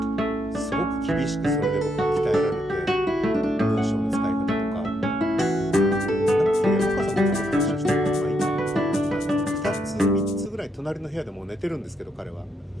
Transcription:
0.00 1.49 A2 medium
0.00 0.18 A3 medium
0.00 0.61 C#4 medium
0.00 0.43 F#5 medium
0.18 2.18 A3 medium
0.18 1.22 E5 medium
0.55 2.23 D4 medium
0.72 1.50 C#4 medium
0.72 1.50 C#5 medium
1.09 1.49 E3 medium
1.44 3.64 D3 medium
1.62 2.85 B4 medium
1.62 1.81 B4 medium
1.81 2.15 A4 medium
1.98 2.76 F#4 medium
2.17 2.34 A4 medium
2.34 4.02 D4 medium
2.34 2.52 G4 medium
2.34 3.65 A4 medium
2.52 2.87 F#4 medium
2.70 3.83 G4 medium
2.88 4.34 F#4 medium
2.88 3.06 F#4 medium
3.07 3.31 E4 medium
3.23 4.48 A3 medium
3.34 3.42 D4 medium
3.43 3.60 D4 medium
3.59 5.79 A2 medium
3.59 5.35 C#4 medium
3.77 4.74 F#5 medium
4.13 5.02 C#4 medium
4.48 6.48 A3 medium
4.48 4.84 E5 medium
4.85 5.88 E5 medium
5.03 6.77 C#4 medium
5.03 6.17 C#5 medium
5.21 5.39 E4 medium
5.38 5.79 E3 medium
5.38 5.73 F#4 medium
5.73 7.93 G2 medium
5.73 6.08 G4 medium
5.73 5.91 G4 medium
5.73 shaker medium
5.92 6.81 G4 medium
5.92 shaker soft
6.01 shaker soft
6.08 6.76 A4 medium
6.27 8.14 B3 medium
6.27 shaker medium
6.46 6.99 E5 medium
6.54 shaker soft
6.64 7.16 G3 medium
6.79 7.16 G4 medium
6.79 7.35 G4 medium
6.79 shaker medium
6.90 shaker soft
7.00 7.52 E5 medium
7.08 shaker soft
7.16 7.57 G3 medium
7.16 7.32 F#4 medium
7.16 shaker soft
7.26 shaker soft
7.32 7.70 E4 medium
7.32 8.47 G4 medium
7.32 shaker medium
7.43 shaker soft
7.52 7.87 D3 medium
7.52 8.56 E5 medium
7.52 shaker soft
7.60 shaker medium
7.68 7.73 D4 medium
7.85 10.05 D3 medium
7.85 8.05 D4 medium
7.85 8.41 F#4 medium
7.85 shaker medium
8.05 8.76 D4 medium
8.05 shaker soft
8.14 shaker soft
8.39 8.77 D4 medium
8.39 9.87 F#4 medium
8.39 shaker medium
8.58 9.11 B4 medium
8.67 shaker soft
8.76 8.94 D4 medium
8.76 8.92 E4 medium
8.93 9.43 D4 medium
8.93 9.29 D4 medium
8.93 shaker medium
9.03 shaker soft
9.11 9.64 B4 medium
9.21 shaker soft
9.29 9.46 D4 medium
9.29 shaker soft
9.38 shaker soft
9.47 10.46 D4 medium
9.47 shaker medium
9.56 shaker soft
9.64 10.46 A3 medium
9.64 10.46 B4 medium
9.64 shaker soft
9.74 shaker soft
10.00 10.46 G2 medium
10.00 shaker medium
10.18 shaker soft
10.27 shaker soft

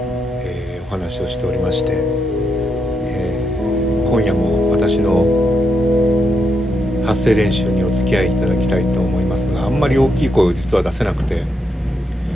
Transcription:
0.00 0.64 B2 soft
0.00 0.69 F#4 soft
0.00 0.64 D#5 soft
1.02 2.15 B2 soft
1.46 2.70 D#4 soft
1.46 2.71 F#4 soft
1.46 2.32 A#4 soft
2.30 3.42 B2 soft
2.30 2.72 G#4 soft
2.72 3.55 D#4 soft
2.72 3.59 F#4 soft
2.72 3.56 F#4 soft
3.57 4.78 B2 soft
3.57 4.00 G#3 soft
3.57 4.47 E4 soft
3.57 4.00 E4 soft
4.01 5.46 G#3 soft
4.01 5.46 E4 soft
4.46 4.97 G#4 soft
4.95 6.45 B2 soft
4.95 6.64 B4 medium
5.49 6.62 G#3 soft
5.49 6.63 E4 soft
6.64 10.26 B2 soft
6.64 10.26 F#3 soft
6.64 10.29 D#4 soft
6.64 10.27 B4 soft

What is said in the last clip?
えー、お話をしておりまして、え今夜も私の発声練習にお付き合いいただきたいと思いますがあんまり大きい声を実は出せなくて、